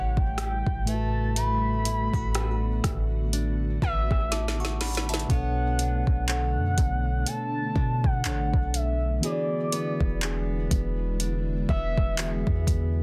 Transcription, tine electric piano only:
Already playing: A2 A3 G4 B4 E5
0.84 A2 A3 E4 B4
0.90 F#4 E5
4.32 A5 D6
4.60 F#5 C#6
4.81 F#5 B5
5.09 E5 A5
5.27 B2 B3 D4
5.31 A4 C#5
9.21 E3 B3 F#4 G#4
9.26 C#5
9.32 D5
12.17 E3 B3 F#4 G#4 E5

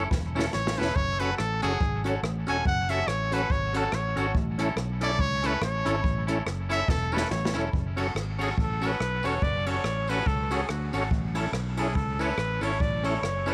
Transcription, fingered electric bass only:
0.11 E1
0.55 A1
0.79 E1
0.96 F#1
1.40 A1
1.64 F#1
1.81 G#1
2.23 A1
2.48 E1
2.66 F#1
3.07 A1
3.50 G#1
3.92 A1
4.17 G#1
4.34 A1
4.76 B1
5.19 C#2
5.61 A1
5.86 G#1
6.04 A1
6.46 F#1
6.88 E1
7.31 A1
7.54 E1
7.73 F#1
8.15 G#1
8.57 A1
9.00 B1
9.24 E1
9.42 F#1
9.84 A1
10.26 C#2
10.69 D2
10.94 G#1
11.11 A1
11.52 B1
11.96 C#2
12.37 A1
12.61 G#1
12.81 A1
13.22 F#1

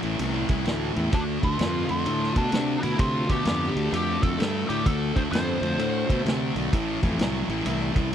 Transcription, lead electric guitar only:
1.14 D4
1.44 F4
1.91 F4
2.38 D4
2.83 E4
3.00 F4
3.30 G4
3.93 G4
4.23 A4
4.69 G4
4.87 A4
5.16 C5
5.32 C5

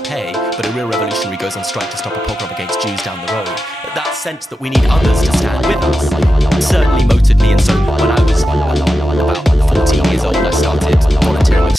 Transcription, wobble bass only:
4.75 D2
5.36 C#2
5.64 F1
5.82 D2
6.11 D2
7.88 D2
8.17 D2
8.47 D2
9.46 D2
10.34 F1
10.53 D2
10.82 D2

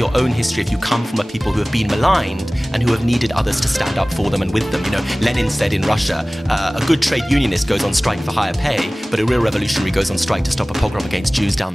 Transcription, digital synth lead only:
1.41 C5
3.75 C5
4.61 A4
4.74 A4
5.35 B4
7.20 F5
7.32 F5
9.28 C5

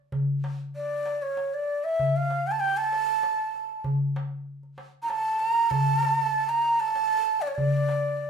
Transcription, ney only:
0.76 D5
1.22 C#5
1.54 D5
1.84 E5
2.17 F5
2.47 G5
2.51 A5
2.60 G5
2.77 A5
5.03 A#5
5.09 A5
5.40 A#5
5.70 A5
6.49 A#5
6.80 A5
7.42 D5
7.47 C#5
7.55 D5

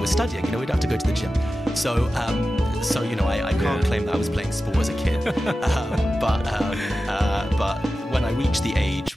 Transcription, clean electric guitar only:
Already playing: B4
0.13 A4
0.74 F#4
1.05 E4
2.31 B4
2.60 A4
2.75 B4
3.21 C#5
3.52 G#4
4.76 C#5
5.07 B4
5.37 B4
5.68 A4
5.98 E5
6.29 D5
6.91 B4
7.21 B4
7.53 A4
8.15 B4
8.45 A4

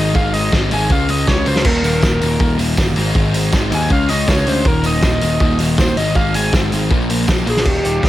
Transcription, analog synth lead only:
Already playing: D#5
0.15 F5
0.34 D#5
0.73 G#5
0.92 F5
1.10 D#5
1.28 C#5
1.48 C5
1.66 A#4
1.85 A#4
3.74 G#5
3.92 F5
4.09 D#5
4.28 C#5
4.48 C5
4.67 A#4
4.86 D#5
5.79 C5
5.97 D#5
6.16 F5
6.35 G#5
7.49 G#4
7.67 G4

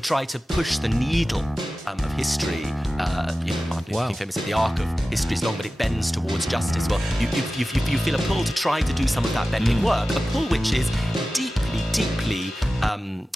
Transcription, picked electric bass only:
0.70 D2
0.91 D2
1.13 A1
1.35 D2
1.99 D2
2.64 D2
2.85 D2
3.06 E2
4.56 E2
4.77 E2
4.98 B1
5.20 E2
5.83 E2
6.47 E2
6.69 E2
6.90 A1
7.11 A1
7.75 A1
8.81 E2
9.02 A1
9.66 A1
10.51 A2
10.72 A1
10.94 A1
11.56 A1
12.62 B1
12.84 A1

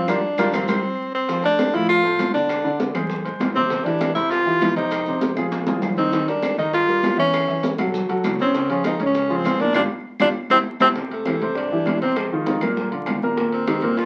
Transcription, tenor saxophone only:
Already playing: C4
0.09 D4
0.54 C4
1.15 C4
1.45 D4
1.75 E4
1.89 F4
2.34 D4
3.55 C4
3.84 D4
4.15 E4
4.30 F4
4.77 D#4
5.98 C4
6.28 D4
6.59 D#4
6.74 F4
7.19 C#4
8.41 C4
8.71 C#4
8.86 D#4
9.06 C#4
9.36 C4
9.61 D4
9.75 D4
10.21 D4
10.51 C4
10.81 C4
11.13 A3
11.56 D4
12.02 C4
12.17 G#3
13.53 C4
13.98 F4

